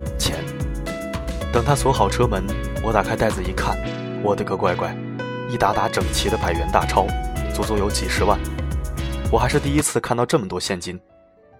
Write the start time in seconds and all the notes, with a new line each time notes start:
Already playing: C#2 C#3 E3 G#3 C#4 D#4 E4 B4 C#5
0.06 kick, shaker
0.20 high conga, shaker
0.31 C#3 G#3 C#4 E4, low conga, shaker
0.35 B4
0.47 high conga, shaker
0.60 kick, low conga, shaker
0.75 shaker
0.87 E5, snare, high conga, shaker
1.01 high conga, shaker
1.14 B1, kick, clap, low conga, shaker
1.28 cross-stick, snare, shaker
1.41 C#2 C#5, cross-stick, high conga, shaker
1.55 C#2, cross-stick, snare, shaker
1.67 B1 B2 E3 F#3 A3 B3 C#4 E4 F#4 B4, kick, shaker
1.82 high conga, shaker
1.95 B1 B4, shaker
2.09 cross-stick, high conga
2.22 kick, shaker
2.36 high conga, shaker
2.48 A1 B2 A3 C#4 E4 G#4 C#5, low conga, shaker
2.64 high conga, shaker
2.76 C#5, kick, low conga, shaker
2.91 shaker
3.02 B2 A3 C#4 E4, high conga, shaker
3.06 B4
3.18 high conga, shaker
3.30 kick, clap, low conga, shaker
3.44 A1, cross-stick, shaker
3.57 A1 B4, open hi-hat, high conga, shaker
3.71 E5, shaker
3.83 B2 A3 C#4 E4 B4
4.64 B2 A3 C#4 E4 B4
5.19 B4
5.73 C#5
5.99 C#2 C#3 E3 G#3 B3 D#4 E4 B4 D#5, kick, crash, shaker
6.14 shaker
6.27 G#5, shaker
6.42 C#2, cross-stick
6.54 G#5, kick, shaker
6.69 shaker
6.80 B1 C#3 G#3 D#4 E4 F#5, shaker
6.84 F4
6.91 F#4
6.96 shaker
7.08 F#5, kick, shaker
7.24 shaker
7.34 B1 C#3 G#3 D#4 E4 G4 E5, shaker
7.45 G#4
7.50 shaker
7.62 C#5, kick, clap, shaker
7.77 C#2, cross-stick, shaker
7.89 B1 B4, open hi-hat, shaker
8.04 shaker
8.15 C#2 C#3 G#3 C#4 D#4 E4, kick, shaker
8.19 F#4
8.31 shaker
8.45 shaker
8.58 C#2, cross-stick
8.71 kick, shaker
8.85 shaker
8.96 B1 C#3 G#3 D#4 E4 C#5, shaker
9.13 shaker
9.25 C#2, kick, shaker
9.40 shaker
9.50 C#3 G#3 D#4 E4 B4, snare, shaker
9.66 C#2, shaker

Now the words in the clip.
：“钱。”等他锁好车门，我打开袋子一看，我的个乖乖，一沓沓整齐的百元大钞。足足有几十万，我还是第一次看到这么多现金。